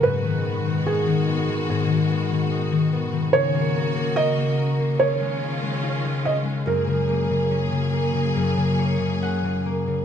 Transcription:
X:1
M:4/4
L:1/16
Q:1/4=72
K:F#
V:1 name="Felt piano"
B4 G4 G6 z2 | c4 d4 c6 d2 | A12 z4 |]
V:2 name="String section"
[B,,G,F]16 | [C,A,F]8 [D,CE]8 | [F,A,G]16 |]
V:3 name="Harp"
z16 | z16 | z8 z2 c2 f4 |]
V:4 name="Harp" clef=bass
G,, D, B, D, D D, B, D, G,, D, B, D, D D, B, D, | C, A, A A, A A, A A, C, G, C G, E G, C G, | F,, C, A, C, C C, A, C, F,, C, A, C, C C, A, C, |]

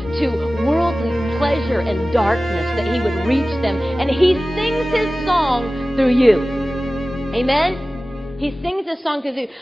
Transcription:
X:1
M:4/4
L:1/16
Q:1/4=55
K:Db
V:1 name="Violin"
B8 f4 e d c d | e4 d8- d2 z2 |]
V:2 name="Viola"
B2 d2 c2 B2 c2 B6 | A12- A2 z2 |]
V:3 name="Cello"
B,8 F4 E D C D | E4 D8- D2 z2 |]
V:4 name="Grand piano"
E,, E B, E B,, B, F E B,, E B, E B,, B, F E | F,, D B, D F, B, A D F,, B, F, D F, B, A D |]
V:5 name="Sub bass" clef=bass
E,,16 | F,,,16 |]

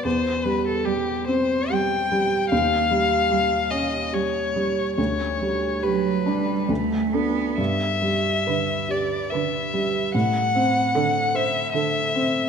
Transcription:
X:1
M:3/4
L:1/16
Q:1/4=72
K:G
V:1 name="Violin"
c2 B A G2 c2 g4 | =f6 _e2 _d4 | ^c4 B4 z4 | e6 d2 e4 |
f6 e2 e4 |]
V:2 name="Grand piano"
E,,2 G,2 G2 C2 G2 G,2 | _E,,2 G,2 G2 _D2 G2 G,2 | D,,2 G,2 G2 D2 D,,2 [DA]2 | G,,2 G,2 B2 G2 B2 G,2 |
A,,2 C2 A2 c2 A2 C2 |]
V:3 name="Cello" clef=bass
z4 G,4 G,4 | z4 G,4 G,4 | z4 F,2 G,2 A,2 B,2 | z4 D,4 D,4 |
z4 D,4 D,4 |]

